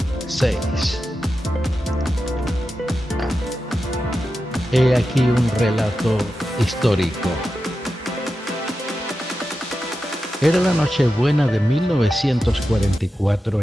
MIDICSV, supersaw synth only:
0, 0, Header, 1, 2, 480
1, 0, Start_track
1, 0, Key_signature, 0, "minor"
1, 0, Tempo, 413793
1, 962, Time_signature, 4, 2, 24, 8
1, 15056, End_track
2, 0, Start_track
2, 0, Title_t, "Supersaw synth"
2, 0, Program_c, 0, 81
2, 0, Note_on_c, 0, 62, 68
2, 0, Note_on_c, 0, 77, 77
2, 1, Note_on_c, 0, 57, 74
2, 1, Note_on_c, 0, 65, 66
2, 1, Note_on_c, 0, 72, 68
2, 207, Note_off_c, 0, 57, 0
2, 207, Note_off_c, 0, 62, 0
2, 207, Note_off_c, 0, 65, 0
2, 207, Note_off_c, 0, 72, 0
2, 207, Note_off_c, 0, 77, 0
2, 601, Note_on_c, 0, 57, 79
2, 601, Note_on_c, 0, 62, 72
2, 601, Note_on_c, 0, 65, 75
2, 601, Note_on_c, 0, 72, 73
2, 601, Note_on_c, 0, 76, 85
2, 692, Note_off_c, 0, 57, 0
2, 692, Note_off_c, 0, 62, 0
2, 692, Note_off_c, 0, 65, 0
2, 692, Note_off_c, 0, 72, 0
2, 692, Note_off_c, 0, 76, 0
2, 719, Note_on_c, 0, 57, 90
2, 719, Note_on_c, 0, 62, 79
2, 719, Note_on_c, 0, 65, 81
2, 719, Note_on_c, 0, 72, 82
2, 719, Note_on_c, 0, 77, 100
2, 812, Note_off_c, 0, 57, 0
2, 812, Note_off_c, 0, 62, 0
2, 812, Note_off_c, 0, 65, 0
2, 812, Note_off_c, 0, 72, 0
2, 812, Note_off_c, 0, 77, 0
2, 841, Note_on_c, 0, 72, 74
2, 841, Note_on_c, 0, 74, 91
2, 842, Note_on_c, 0, 57, 85
2, 842, Note_on_c, 0, 62, 77
2, 842, Note_on_c, 0, 65, 80
2, 932, Note_off_c, 0, 57, 0
2, 932, Note_off_c, 0, 62, 0
2, 932, Note_off_c, 0, 65, 0
2, 932, Note_off_c, 0, 72, 0
2, 932, Note_off_c, 0, 74, 0
2, 961, Note_on_c, 0, 57, 98
2, 961, Note_on_c, 0, 62, 89
2, 961, Note_on_c, 0, 65, 87
2, 961, Note_on_c, 0, 72, 90
2, 962, Note_on_c, 0, 76, 108
2, 1091, Note_off_c, 0, 57, 0
2, 1091, Note_off_c, 0, 62, 0
2, 1091, Note_off_c, 0, 65, 0
2, 1091, Note_off_c, 0, 72, 0
2, 1091, Note_off_c, 0, 76, 0
2, 1680, Note_on_c, 0, 62, 69
2, 1681, Note_on_c, 0, 57, 70
2, 1681, Note_on_c, 0, 65, 68
2, 1681, Note_on_c, 0, 72, 66
2, 1681, Note_on_c, 0, 76, 79
2, 1892, Note_off_c, 0, 57, 0
2, 1892, Note_off_c, 0, 62, 0
2, 1893, Note_off_c, 0, 65, 0
2, 1893, Note_off_c, 0, 72, 0
2, 1893, Note_off_c, 0, 76, 0
2, 1919, Note_on_c, 0, 72, 85
2, 1919, Note_on_c, 0, 76, 97
2, 1920, Note_on_c, 0, 57, 92
2, 1920, Note_on_c, 0, 65, 82
2, 1921, Note_on_c, 0, 62, 82
2, 2050, Note_off_c, 0, 72, 0
2, 2050, Note_off_c, 0, 76, 0
2, 2051, Note_off_c, 0, 57, 0
2, 2051, Note_off_c, 0, 62, 0
2, 2051, Note_off_c, 0, 65, 0
2, 2161, Note_on_c, 0, 57, 76
2, 2161, Note_on_c, 0, 62, 71
2, 2161, Note_on_c, 0, 65, 72
2, 2161, Note_on_c, 0, 72, 68
2, 2161, Note_on_c, 0, 76, 84
2, 2365, Note_off_c, 0, 57, 0
2, 2365, Note_off_c, 0, 62, 0
2, 2365, Note_off_c, 0, 65, 0
2, 2365, Note_off_c, 0, 72, 0
2, 2365, Note_off_c, 0, 76, 0
2, 2400, Note_on_c, 0, 62, 68
2, 2400, Note_on_c, 0, 65, 69
2, 2400, Note_on_c, 0, 71, 68
2, 2401, Note_on_c, 0, 57, 74
2, 2401, Note_on_c, 0, 77, 80
2, 2852, Note_off_c, 0, 62, 0
2, 2852, Note_off_c, 0, 65, 0
2, 2852, Note_off_c, 0, 71, 0
2, 2853, Note_off_c, 0, 57, 0
2, 2853, Note_off_c, 0, 77, 0
2, 2881, Note_on_c, 0, 57, 74
2, 2881, Note_on_c, 0, 62, 70
2, 2881, Note_on_c, 0, 65, 73
2, 2881, Note_on_c, 0, 71, 72
2, 2881, Note_on_c, 0, 77, 84
2, 3011, Note_off_c, 0, 57, 0
2, 3011, Note_off_c, 0, 62, 0
2, 3011, Note_off_c, 0, 65, 0
2, 3011, Note_off_c, 0, 71, 0
2, 3011, Note_off_c, 0, 77, 0
2, 3599, Note_on_c, 0, 57, 78
2, 3599, Note_on_c, 0, 71, 72
2, 3600, Note_on_c, 0, 62, 75
2, 3600, Note_on_c, 0, 65, 73
2, 3600, Note_on_c, 0, 77, 89
2, 3812, Note_off_c, 0, 57, 0
2, 3812, Note_off_c, 0, 62, 0
2, 3812, Note_off_c, 0, 65, 0
2, 3812, Note_off_c, 0, 71, 0
2, 3812, Note_off_c, 0, 77, 0
2, 3840, Note_on_c, 0, 57, 73
2, 3840, Note_on_c, 0, 62, 71
2, 3840, Note_on_c, 0, 65, 68
2, 3840, Note_on_c, 0, 71, 67
2, 3840, Note_on_c, 0, 81, 83
2, 4047, Note_off_c, 0, 57, 0
2, 4047, Note_off_c, 0, 62, 0
2, 4047, Note_off_c, 0, 65, 0
2, 4047, Note_off_c, 0, 71, 0
2, 4047, Note_off_c, 0, 81, 0
2, 4441, Note_on_c, 0, 71, 77
2, 4441, Note_on_c, 0, 77, 90
2, 4442, Note_on_c, 0, 57, 78
2, 4442, Note_on_c, 0, 62, 76
2, 4442, Note_on_c, 0, 65, 75
2, 4532, Note_off_c, 0, 57, 0
2, 4532, Note_off_c, 0, 62, 0
2, 4532, Note_off_c, 0, 65, 0
2, 4532, Note_off_c, 0, 71, 0
2, 4532, Note_off_c, 0, 77, 0
2, 4559, Note_on_c, 0, 62, 80
2, 4559, Note_on_c, 0, 65, 81
2, 4559, Note_on_c, 0, 81, 100
2, 4560, Note_on_c, 0, 57, 92
2, 4560, Note_on_c, 0, 71, 80
2, 4652, Note_off_c, 0, 81, 0
2, 4653, Note_off_c, 0, 57, 0
2, 4653, Note_off_c, 0, 62, 0
2, 4653, Note_off_c, 0, 65, 0
2, 4653, Note_off_c, 0, 71, 0
2, 4680, Note_on_c, 0, 57, 84
2, 4680, Note_on_c, 0, 62, 78
2, 4680, Note_on_c, 0, 65, 77
2, 4680, Note_on_c, 0, 71, 79
2, 4681, Note_on_c, 0, 76, 91
2, 4771, Note_off_c, 0, 57, 0
2, 4771, Note_off_c, 0, 62, 0
2, 4771, Note_off_c, 0, 65, 0
2, 4772, Note_off_c, 0, 71, 0
2, 4772, Note_off_c, 0, 76, 0
2, 4799, Note_on_c, 0, 65, 89
2, 4799, Note_on_c, 0, 71, 85
2, 4800, Note_on_c, 0, 57, 97
2, 4800, Note_on_c, 0, 62, 87
2, 4800, Note_on_c, 0, 77, 106
2, 4930, Note_off_c, 0, 57, 0
2, 4930, Note_off_c, 0, 62, 0
2, 4930, Note_off_c, 0, 65, 0
2, 4930, Note_off_c, 0, 71, 0
2, 4930, Note_off_c, 0, 77, 0
2, 5520, Note_on_c, 0, 57, 71
2, 5520, Note_on_c, 0, 62, 65
2, 5520, Note_on_c, 0, 65, 66
2, 5520, Note_on_c, 0, 71, 68
2, 5520, Note_on_c, 0, 77, 81
2, 5732, Note_off_c, 0, 57, 0
2, 5732, Note_off_c, 0, 62, 0
2, 5732, Note_off_c, 0, 65, 0
2, 5732, Note_off_c, 0, 71, 0
2, 5732, Note_off_c, 0, 77, 0
2, 5759, Note_on_c, 0, 57, 88
2, 5759, Note_on_c, 0, 62, 86
2, 5759, Note_on_c, 0, 65, 80
2, 5759, Note_on_c, 0, 71, 80
2, 5759, Note_on_c, 0, 77, 96
2, 5890, Note_off_c, 0, 57, 0
2, 5890, Note_off_c, 0, 62, 0
2, 5890, Note_off_c, 0, 65, 0
2, 5890, Note_off_c, 0, 71, 0
2, 5890, Note_off_c, 0, 77, 0
2, 5999, Note_on_c, 0, 62, 72
2, 5999, Note_on_c, 0, 77, 89
2, 6000, Note_on_c, 0, 57, 80
2, 6000, Note_on_c, 0, 65, 75
2, 6000, Note_on_c, 0, 71, 72
2, 6452, Note_off_c, 0, 57, 0
2, 6452, Note_off_c, 0, 62, 0
2, 6452, Note_off_c, 0, 65, 0
2, 6452, Note_off_c, 0, 71, 0
2, 6452, Note_off_c, 0, 77, 0
2, 6479, Note_on_c, 0, 57, 100
2, 6479, Note_on_c, 0, 62, 91
2, 6479, Note_on_c, 0, 77, 110
2, 6480, Note_on_c, 0, 65, 93
2, 6480, Note_on_c, 0, 71, 95
2, 6610, Note_off_c, 0, 57, 0
2, 6610, Note_off_c, 0, 62, 0
2, 6610, Note_off_c, 0, 65, 0
2, 6610, Note_off_c, 0, 71, 0
2, 6610, Note_off_c, 0, 77, 0
2, 6719, Note_on_c, 0, 67, 71
2, 6720, Note_on_c, 0, 57, 80
2, 6720, Note_on_c, 0, 60, 72
2, 6720, Note_on_c, 0, 71, 68
2, 6720, Note_on_c, 0, 76, 85
2, 6850, Note_off_c, 0, 57, 0
2, 6850, Note_off_c, 0, 60, 0
2, 6850, Note_off_c, 0, 67, 0
2, 6850, Note_off_c, 0, 71, 0
2, 6850, Note_off_c, 0, 76, 0
2, 7439, Note_on_c, 0, 57, 83
2, 7439, Note_on_c, 0, 60, 75
2, 7439, Note_on_c, 0, 67, 73
2, 7439, Note_on_c, 0, 71, 76
2, 7439, Note_on_c, 0, 76, 91
2, 7651, Note_off_c, 0, 57, 0
2, 7651, Note_off_c, 0, 71, 0
2, 7652, Note_off_c, 0, 60, 0
2, 7652, Note_off_c, 0, 67, 0
2, 7652, Note_off_c, 0, 76, 0
2, 7680, Note_on_c, 0, 71, 66
2, 7680, Note_on_c, 0, 79, 81
2, 7681, Note_on_c, 0, 57, 75
2, 7681, Note_on_c, 0, 60, 69
2, 7681, Note_on_c, 0, 67, 69
2, 7887, Note_off_c, 0, 57, 0
2, 7887, Note_off_c, 0, 60, 0
2, 7887, Note_off_c, 0, 67, 0
2, 7887, Note_off_c, 0, 71, 0
2, 7887, Note_off_c, 0, 79, 0
2, 8282, Note_on_c, 0, 60, 76
2, 8282, Note_on_c, 0, 71, 73
2, 8283, Note_on_c, 0, 57, 81
2, 8283, Note_on_c, 0, 67, 76
2, 8283, Note_on_c, 0, 76, 86
2, 8372, Note_off_c, 0, 60, 0
2, 8372, Note_off_c, 0, 71, 0
2, 8373, Note_off_c, 0, 57, 0
2, 8373, Note_off_c, 0, 67, 0
2, 8373, Note_off_c, 0, 76, 0
2, 8401, Note_on_c, 0, 57, 94
2, 8401, Note_on_c, 0, 67, 83
2, 8402, Note_on_c, 0, 60, 81
2, 8402, Note_on_c, 0, 71, 83
2, 8402, Note_on_c, 0, 79, 99
2, 8493, Note_off_c, 0, 57, 0
2, 8493, Note_off_c, 0, 67, 0
2, 8494, Note_off_c, 0, 60, 0
2, 8494, Note_off_c, 0, 71, 0
2, 8494, Note_off_c, 0, 79, 0
2, 8522, Note_on_c, 0, 57, 86
2, 8522, Note_on_c, 0, 60, 78
2, 8522, Note_on_c, 0, 67, 79
2, 8522, Note_on_c, 0, 71, 80
2, 8522, Note_on_c, 0, 74, 92
2, 8612, Note_off_c, 0, 57, 0
2, 8612, Note_off_c, 0, 74, 0
2, 8613, Note_off_c, 0, 60, 0
2, 8613, Note_off_c, 0, 67, 0
2, 8613, Note_off_c, 0, 71, 0
2, 8642, Note_on_c, 0, 57, 95
2, 8642, Note_on_c, 0, 60, 87
2, 8642, Note_on_c, 0, 67, 88
2, 8642, Note_on_c, 0, 71, 86
2, 8642, Note_on_c, 0, 76, 107
2, 8771, Note_off_c, 0, 60, 0
2, 8771, Note_off_c, 0, 67, 0
2, 8771, Note_off_c, 0, 76, 0
2, 8772, Note_off_c, 0, 57, 0
2, 8772, Note_off_c, 0, 71, 0
2, 9361, Note_on_c, 0, 57, 77
2, 9361, Note_on_c, 0, 60, 66
2, 9361, Note_on_c, 0, 71, 70
2, 9361, Note_on_c, 0, 76, 83
2, 9362, Note_on_c, 0, 67, 67
2, 9573, Note_off_c, 0, 57, 0
2, 9573, Note_off_c, 0, 60, 0
2, 9573, Note_off_c, 0, 67, 0
2, 9573, Note_off_c, 0, 71, 0
2, 9573, Note_off_c, 0, 76, 0
2, 9600, Note_on_c, 0, 76, 97
2, 9601, Note_on_c, 0, 57, 89
2, 9601, Note_on_c, 0, 60, 82
2, 9601, Note_on_c, 0, 67, 84
2, 9601, Note_on_c, 0, 71, 84
2, 9731, Note_off_c, 0, 57, 0
2, 9731, Note_off_c, 0, 60, 0
2, 9731, Note_off_c, 0, 67, 0
2, 9731, Note_off_c, 0, 71, 0
2, 9731, Note_off_c, 0, 76, 0
2, 9841, Note_on_c, 0, 76, 85
2, 9842, Note_on_c, 0, 57, 75
2, 9842, Note_on_c, 0, 60, 69
2, 9842, Note_on_c, 0, 67, 70
2, 9842, Note_on_c, 0, 71, 71
2, 10046, Note_off_c, 0, 57, 0
2, 10046, Note_off_c, 0, 60, 0
2, 10046, Note_off_c, 0, 67, 0
2, 10046, Note_off_c, 0, 71, 0
2, 10046, Note_off_c, 0, 76, 0
2, 10080, Note_on_c, 0, 76, 80
2, 10081, Note_on_c, 0, 57, 77
2, 10081, Note_on_c, 0, 60, 67
2, 10081, Note_on_c, 0, 67, 71
2, 10081, Note_on_c, 0, 71, 68
2, 10532, Note_off_c, 0, 67, 0
2, 10532, Note_off_c, 0, 76, 0
2, 10533, Note_off_c, 0, 57, 0
2, 10533, Note_off_c, 0, 60, 0
2, 10533, Note_off_c, 0, 71, 0
2, 10560, Note_on_c, 0, 55, 77
2, 10560, Note_on_c, 0, 62, 70
2, 10560, Note_on_c, 0, 64, 69
2, 10560, Note_on_c, 0, 76, 90
2, 10561, Note_on_c, 0, 71, 71
2, 10690, Note_off_c, 0, 64, 0
2, 10691, Note_off_c, 0, 55, 0
2, 10691, Note_off_c, 0, 62, 0
2, 10691, Note_off_c, 0, 71, 0
2, 10691, Note_off_c, 0, 76, 0
2, 11280, Note_on_c, 0, 71, 77
2, 11281, Note_on_c, 0, 55, 82
2, 11281, Note_on_c, 0, 62, 76
2, 11281, Note_on_c, 0, 64, 73
2, 11281, Note_on_c, 0, 76, 92
2, 11492, Note_off_c, 0, 55, 0
2, 11492, Note_off_c, 0, 62, 0
2, 11492, Note_off_c, 0, 64, 0
2, 11492, Note_off_c, 0, 71, 0
2, 11492, Note_off_c, 0, 76, 0
2, 11521, Note_on_c, 0, 55, 77
2, 11521, Note_on_c, 0, 62, 71
2, 11521, Note_on_c, 0, 64, 69
2, 11521, Note_on_c, 0, 71, 69
2, 11521, Note_on_c, 0, 79, 87
2, 11727, Note_off_c, 0, 64, 0
2, 11727, Note_off_c, 0, 71, 0
2, 11727, Note_off_c, 0, 79, 0
2, 11728, Note_off_c, 0, 55, 0
2, 11728, Note_off_c, 0, 62, 0
2, 12121, Note_on_c, 0, 62, 77
2, 12122, Note_on_c, 0, 55, 84
2, 12122, Note_on_c, 0, 64, 72
2, 12122, Note_on_c, 0, 71, 79
2, 12122, Note_on_c, 0, 76, 92
2, 12212, Note_off_c, 0, 55, 0
2, 12212, Note_off_c, 0, 62, 0
2, 12212, Note_off_c, 0, 64, 0
2, 12212, Note_off_c, 0, 71, 0
2, 12212, Note_off_c, 0, 76, 0
2, 12241, Note_on_c, 0, 55, 91
2, 12241, Note_on_c, 0, 62, 85
2, 12242, Note_on_c, 0, 64, 84
2, 12242, Note_on_c, 0, 71, 89
2, 12242, Note_on_c, 0, 79, 106
2, 12333, Note_off_c, 0, 55, 0
2, 12333, Note_off_c, 0, 62, 0
2, 12334, Note_off_c, 0, 64, 0
2, 12334, Note_off_c, 0, 71, 0
2, 12334, Note_off_c, 0, 79, 0
2, 12363, Note_on_c, 0, 55, 86
2, 12363, Note_on_c, 0, 62, 79
2, 12363, Note_on_c, 0, 64, 80
2, 12363, Note_on_c, 0, 71, 78
2, 12363, Note_on_c, 0, 74, 99
2, 12453, Note_off_c, 0, 55, 0
2, 12453, Note_off_c, 0, 62, 0
2, 12453, Note_off_c, 0, 64, 0
2, 12453, Note_off_c, 0, 71, 0
2, 12453, Note_off_c, 0, 74, 0
2, 14400, Note_on_c, 0, 62, 73
2, 14401, Note_on_c, 0, 57, 81
2, 14401, Note_on_c, 0, 65, 73
2, 14401, Note_on_c, 0, 72, 71
2, 14401, Note_on_c, 0, 76, 88
2, 14531, Note_off_c, 0, 57, 0
2, 14531, Note_off_c, 0, 62, 0
2, 14531, Note_off_c, 0, 65, 0
2, 14531, Note_off_c, 0, 72, 0
2, 14531, Note_off_c, 0, 76, 0
2, 15056, End_track
0, 0, End_of_file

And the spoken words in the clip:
6. He aquí un relato histórico. Era la Nochebuena de 1944